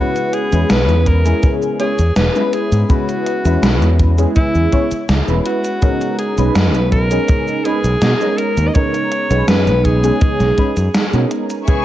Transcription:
Already playing: synth keys G#3 B3 C#4 E4 B4, alto saxophone F#4
0.16 closed hi-hat, cabasa
0.33 alto saxophone G#4, closed hi-hat
0.52 fingered electric bass E2, synth keys G#3 B3 C#4 E4 B4, closed hi-hat, cabasa
0.70 fingered electric bass B1, alto saxophone B4, snare, closed hi-hat, cabasa
0.89 fingered electric bass E2, closed hi-hat, cabasa
1.06 alto saxophone A#4, kick, closed hi-hat
1.25 synth keys G#3 B3 C#4 E4 G#4, closed hi-hat, cabasa
1.43 kick, closed hi-hat, cabasa
1.62 cabasa
1.79 synth keys G#3 B3 C#4 E4 C#5, alto saxophone G#4, closed hi-hat
1.99 fingered electric bass E2, closed hi-hat, cabasa
2.16 fingered electric bass E1, alto saxophone B4, snare, closed hi-hat, cabasa
2.35 synth keys G#3 B3 C#4 E4 B4, cabasa
2.53 alto saxophone G#4, closed hi-hat
2.72 fingered electric bass G#2, closed hi-hat, cabasa
2.83 alto saxophone G#4
2.89 synth keys G#3 B3 C#4 E4 B4, alto saxophone F#4, kick, closed hi-hat, cabasa
3.09 closed hi-hat, cabasa
3.26 closed hi-hat
3.44 fingered electric bass E2, synth keys G#3 B3 C#4 E4 B4, closed hi-hat, cabasa
3.63 fingered electric bass B1, snare, closed hi-hat, cabasa
3.82 fingered electric bass E2, closed hi-hat, cabasa
3.99 kick, closed hi-hat
4.18 synth keys G#3 B3 C#4 E4 G#4, closed hi-hat, cabasa
4.36 alto saxophone E4, kick, closed hi-hat, cabasa
4.55 fingered electric bass E2, cabasa
4.72 synth keys G#3 B3 C#4 E4 C#5, kick, closed hi-hat
4.91 muted fingered electric bass stroke, closed hi-hat, cabasa
5.09 fingered electric bass C#2, snare, closed hi-hat, cabasa
5.27 fingered electric bass E1, synth keys G#3 B3 C#4 E4 B4, cabasa
5.46 alto saxophone F#4, closed hi-hat
5.65 closed hi-hat, cabasa
5.82 synth keys G#3 B3 C#4 D#4 A#4, kick, closed hi-hat, cabasa
6.01 closed hi-hat, cabasa
6.19 alto saxophone G#4, closed hi-hat
6.37 fingered electric bass B1, synth keys G#3 B3 C#4 D#4 B4, closed hi-hat, cabasa
6.55 fingered electric bass F#2, alto saxophone B4, snare, closed hi-hat, cabasa
6.74 fingered electric bass B1, closed hi-hat, cabasa
6.91 alto saxophone A#4, kick, closed hi-hat
7.11 synth keys G#3 B3 C#4 D#4 G#4, closed hi-hat, cabasa
7.28 kick, closed hi-hat, cabasa
7.48 cabasa
7.65 synth keys G#3 B3 C#4 D#4 B4, alto saxophone G#4, closed hi-hat
7.84 fingered electric bass B1, closed hi-hat, cabasa
8.02 fingered electric bass B2, snare, closed hi-hat, cabasa
8.20 synth keys G#3 B3 C#4 D#4 A#4, cabasa
8.38 alto saxophone A#4, closed hi-hat
8.57 fingered electric bass D#2, closed hi-hat, cabasa
8.68 alto saxophone D#5
8.74 synth keys G#3 B3 C#4 D#4 A#4, alto saxophone C#5, kick, closed hi-hat, cabasa
8.94 closed hi-hat, cabasa
9.12 closed hi-hat
9.30 fingered electric bass B1, synth keys G#3 B3 C#4 D#4 B4, closed hi-hat, cabasa
9.48 fingered electric bass F#2, alto saxophone B4, snare, closed hi-hat, cabasa
9.67 fingered electric bass B1, closed hi-hat, cabasa
9.85 alto saxophone G#4, kick, closed hi-hat
10.03 synth keys G#3 B3 C#4 D#4 G#4, closed hi-hat, cabasa
10.21 kick, closed hi-hat, cabasa
10.40 fingered electric bass B1, snare, cabasa
10.57 synth keys G#3 B3 C#4 D#4 B4, kick, closed hi-hat
10.77 fingered electric bass F#2, closed hi-hat, cabasa
10.95 snare, closed hi-hat, cabasa
11.13 fingered electric bass B2, synth keys G#3 B3 C#4 D#4 A#4, closed hi-hat, cabasa
11.31 closed hi-hat
11.50 closed hi-hat, cabasa
11.67 synth keys G#3 B3 C#4 E4 B4, string section G#4 E5 G#5 C#6, alto saxophone G#4, kick, closed hi-hat, cabasa

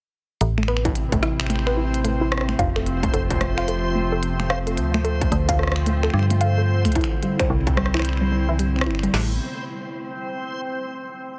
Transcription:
0.41 fm bass A1, ambient pad C3 A3 C4 E4, synth texture C4 C5, closed hi-hat
0.58 synth pluck A3, finger snap
0.63 finger snap
0.68 synth pluck B4, finger snap
0.77 finger snap
0.85 synth pluck E4, kick, closed hi-hat
0.95 closed hi-hat
1.12 synth pluck A3, kick, closed hi-hat
1.22 synth pluck E4, cross-stick, closed hi-hat
1.40 finger snap
1.46 synth pluck A3, finger snap
1.50 finger snap, closed hi-hat
1.56 finger snap
1.59 finger snap
1.67 synth pluck B4, finger snap
1.77 synth pluck E4
1.94 closed hi-hat
2.04 synth pluck A3, closed hi-hat
2.21 synth pluck E4
2.32 cross-stick
2.37 cross-stick
2.41 cross-stick
2.49 synth pluck A3, finger snap
2.59 fm bass F1, ambient pad C3 F3 F4, synth pluck F5, kick, closed hi-hat
2.76 synth pluck A4, finger snap
2.86 closed hi-hat
3.03 synth pluck A3, kick, closed hi-hat
3.13 fm bass F1, synth pluck A4, closed hi-hat
3.31 kick, closed hi-hat
3.41 synth pluck A3, cross-stick, closed hi-hat
3.58 synth pluck F5, finger snap
3.68 synth pluck A4, closed hi-hat
3.95 synth pluck A3
4.12 synth pluck A4
4.23 closed hi-hat
4.40 synth pluck A3, finger snap
4.50 synth pluck F5, cross-stick
4.67 synth pluck A4, closed hi-hat
4.77 fm bass D2, ambient pad D3 F4, closed hi-hat
4.94 synth pluck A3, finger snap
5.04 synth pluck A4, closed hi-hat
5.21 kick, closed hi-hat
5.32 fm bass D2, synth pluck A3, closed hi-hat
5.49 synth pluck F5, kick, closed hi-hat
5.59 synth pluck A4, cross-stick
5.63 cross-stick
5.67 cross-stick
5.72 cross-stick
5.76 finger snap
5.86 synth pluck A3, closed hi-hat
6.03 synth pluck A4, finger snap
6.10 fm bass G2, finger snap
6.14 finger snap
6.19 finger snap
6.23 finger snap
6.30 synth pluck A3, closed hi-hat
6.41 synth pluck F5, closed hi-hat
6.58 synth pluck A4
6.85 fm bass C2, synth pluck A3, finger snap, closed hi-hat
6.92 ambient pad C4, closed hi-hat
6.95 ambient pad G3 E4, synth pluck E4, kick, closed hi-hat
7.01 finger snap, closed hi-hat
7.04 closed hi-hat
7.23 synth pluck G3, closed hi-hat
7.39 synth pluck C5, finger snap, kick, closed hi-hat
7.50 fm bass C2, synth pluck E4
7.67 kick, closed hi-hat
7.77 synth pluck G3, cross-stick
7.86 cross-stick
7.94 synth pluck E4, finger snap, cross-stick
7.97 finger snap
7.99 finger snap, cross-stick
8.02 finger snap
8.05 finger snap, closed hi-hat
8.09 finger snap
8.13 finger snap
8.17 synth pluck G3, finger snap
8.32 synth pluck G3
8.49 synth pluck E4
8.59 synth pluck G3, closed hi-hat
8.76 synth pluck C4, finger snap
8.79 finger snap
8.81 finger snap, cross-stick
8.84 fm bass G1, synth pluck E4, finger snap
8.86 finger snap
8.91 finger snap
8.95 finger snap
8.99 finger snap
9.03 synth pluck G3, closed hi-hat
9.14 fm bass A1, synth pluck A3, snare, crash

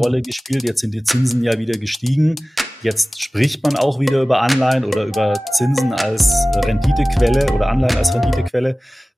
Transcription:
0.03 closed hi-hat
0.25 closed hi-hat
0.32 closed hi-hat
0.39 closed hi-hat
0.46 closed hi-hat
0.53 closed hi-hat
0.60 closed hi-hat
0.67 closed hi-hat
1.09 clap, closed hi-hat
1.31 closed hi-hat
1.52 closed hi-hat
1.74 closed hi-hat
1.95 closed hi-hat
2.06 closed hi-hat
2.37 closed hi-hat
2.59 clap
2.91 closed hi-hat
3.13 closed hi-hat
3.22 closed hi-hat
3.44 closed hi-hat
3.65 closed hi-hat
3.71 closed hi-hat
3.76 closed hi-hat
3.81 closed hi-hat
4.07 cross-stick, closed hi-hat
4.50 clap, closed hi-hat
4.71 closed hi-hat
4.92 cross-stick, closed hi-hat
5.14 violin section G5, closed hi-hat
5.35 closed hi-hat
5.46 violin section F5, closed hi-hat
5.56 violin section G#5
5.78 violin section G5, cross-stick, closed hi-hat
5.99 clap
6.20 808-style bass F1, violin section F5, kick
6.32 closed hi-hat
6.53 closed hi-hat
6.63 cross-stick, closed hi-hat
6.84 808-style bass F1, violin section G5, kick, closed hi-hat
7.05 closed hi-hat
7.13 closed hi-hat
7.17 808-style bass F1, violin section F5, kick, closed hi-hat
7.27 violin section G#5, closed hi-hat
7.34 closed hi-hat
7.38 808-style bass D#1, closed hi-hat
7.48 808-style bass D#1, violin section G5, cross-stick, closed hi-hat
7.81 808-style bass C3
7.90 808-style bass F2, violin section F5, kick, clap, closed hi-hat
8.12 808-style bass C3, closed hi-hat
8.23 808-style bass F2, kick
8.33 cross-stick, closed hi-hat

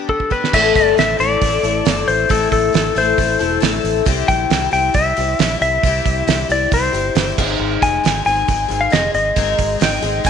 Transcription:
Already playing: twelve-string acoustic guitar G3 B3 D4 G4
0.09 electric slide guitar A4, kick
0.20 kick
0.30 twelve-string acoustic guitar G3 B3 D4 G4, electric slide guitar B4, kick
0.44 snare
0.53 fingered electric bass A1, twelve-string acoustic guitar A2 E3 A3 C4 E4 A4, electric slide guitar E5, kick, crash
0.75 fingered electric bass G1, electric slide guitar D5, kick, open hi-hat
0.97 fingered electric bass A1, twelve-string acoustic guitar A3 C4 E4 A4, electric slide guitar E5, snare, open hi-hat
1.19 fingered electric bass A1, twelve-string acoustic guitar A3 C4 E4 A4, electric slide guitar D5, open hi-hat
1.41 fingered electric bass A1, twelve-string acoustic guitar A3 C4 E4 A4, kick, open hi-hat
1.63 fingered electric bass A1, twelve-string acoustic guitar A3 C4 E4 A4, open hi-hat
1.85 fingered electric bass G1, twelve-string acoustic guitar A3 C4 E4 A4, snare, open hi-hat
2.08 fingered electric bass A1, electric slide guitar C5, open hi-hat
2.29 fingered electric bass A1, twelve-string acoustic guitar A2 E3 A3 C4 E4 A4, electric slide guitar A4, kick, open hi-hat
2.51 fingered electric bass A1, electric slide guitar A4, kick, open hi-hat
2.73 fingered electric bass A1, twelve-string acoustic guitar A3 C4 E4 A4, snare, open hi-hat
2.95 fingered electric bass A1, twelve-string acoustic guitar A3 C4 E4 A4, electric slide guitar C5, open hi-hat
3.17 fingered electric bass A1, twelve-string acoustic guitar A3 C4 E4 A4, kick, open hi-hat
3.39 fingered electric bass E1, twelve-string acoustic guitar A3 C4 E4 A4, open hi-hat
3.60 fingered electric bass A1, twelve-string acoustic guitar A3 C4 E4 A4, snare, open hi-hat
3.84 fingered electric bass A1, open hi-hat
4.05 fingered electric bass C2, twelve-string acoustic guitar C3 G3 C4 E4 G4, kick, open hi-hat
4.28 fingered electric bass A#1, electric slide guitar G5, kick, open hi-hat
4.50 fingered electric bass C2, twelve-string acoustic guitar G3 C4 E4 G4, snare, open hi-hat
4.71 fingered electric bass C2, twelve-string acoustic guitar C4 E4 G4, electric slide guitar G5, open hi-hat
4.94 fingered electric bass C2, twelve-string acoustic guitar G3 C4 E4 G4, electric slide guitar E5, kick, open hi-hat
5.17 fingered electric bass C2, twelve-string acoustic guitar C4 E4 G4, open hi-hat
5.39 fingered electric bass A#1, twelve-string acoustic guitar G3 C4 E4 G4, snare, open hi-hat
5.61 fingered electric bass C2, electric slide guitar E5, open hi-hat
5.83 fingered electric bass C2, twelve-string acoustic guitar C3 G3 C4 E4 G4, kick, open hi-hat
6.05 fingered electric bass C2, kick, open hi-hat
6.27 fingered electric bass C2, twelve-string acoustic guitar G3 C4 E4 G4, snare, open hi-hat
6.49 fingered electric bass C2, twelve-string acoustic guitar C4 E4 G4, electric slide guitar D5, open hi-hat
6.71 fingered electric bass C2, twelve-string acoustic guitar G3 C4 E4 G4, electric slide guitar C5, kick, open hi-hat
6.93 fingered electric bass G1, twelve-string acoustic guitar C4 E4 G4, open hi-hat
7.15 fingered electric bass G1, twelve-string acoustic guitar G3 C4 E4 G4, snare, open hi-hat
7.38 fingered electric bass G#1, twelve-string acoustic guitar G#2 D#3 G#3 C4 D#4 G#4, kick, crash
7.59 fingered electric bass G#1
7.82 fingered electric bass F1, electric slide guitar G#5, kick, open hi-hat
8.04 fingered electric bass G#1, twelve-string acoustic guitar G#3 C4 D#4 G#4, snare, open hi-hat
8.25 fingered electric bass G#1, twelve-string acoustic guitar G#3 C4 D#4 G#4, electric slide guitar G#5, open hi-hat
8.48 fingered electric bass G#1, twelve-string acoustic guitar G#3 C4 D#4 G#4, kick, open hi-hat
8.68 fingered electric bass G#1, twelve-string acoustic guitar G#3 C4 D#4 G#4, open hi-hat
8.81 electric slide guitar F5
8.90 fingered electric bass F1, twelve-string acoustic guitar G#3 C4 D#4 G#4, electric slide guitar D#5, snare, open hi-hat
9.14 fingered electric bass G#1, electric slide guitar D#5, open hi-hat
9.36 fingered electric bass G#1, twelve-string acoustic guitar G#2 D#3 G#3 C4 D#4 G#4, kick, open hi-hat
9.58 fingered electric bass G#1, kick, open hi-hat
9.80 fingered electric bass G#1, twelve-string acoustic guitar G#3 C4 D#4 G#4, mandolin G5, snare, open hi-hat
10.02 fingered electric bass G#1, twelve-string acoustic guitar G#3 C4 D#4 G#4, open hi-hat
10.24 fingered electric bass G#1, twelve-string acoustic guitar G#3 C4 D#4, mandolin G#5, kick, open hi-hat

